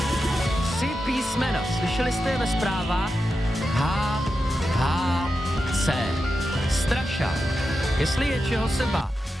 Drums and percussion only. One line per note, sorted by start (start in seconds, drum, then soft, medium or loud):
4.27 kick medium
4.27 floor tom medium
4.60 floor tom medium
4.75 floor tom medium
5.08 floor tom medium
5.57 kick loud
5.57 floor tom medium
6.06 floor tom medium
6.56 floor tom medium
6.72 floor tom medium
6.88 kick medium
6.88 floor tom medium
7.20 floor tom medium
7.36 floor tom medium
7.69 floor tom medium
8.18 kick medium
8.18 floor tom medium
8.65 floor tom medium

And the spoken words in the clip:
Tři písmena. Slyšeli jste je ve zprávách? H, H, C. Strašák. Jestli je čeho se bát.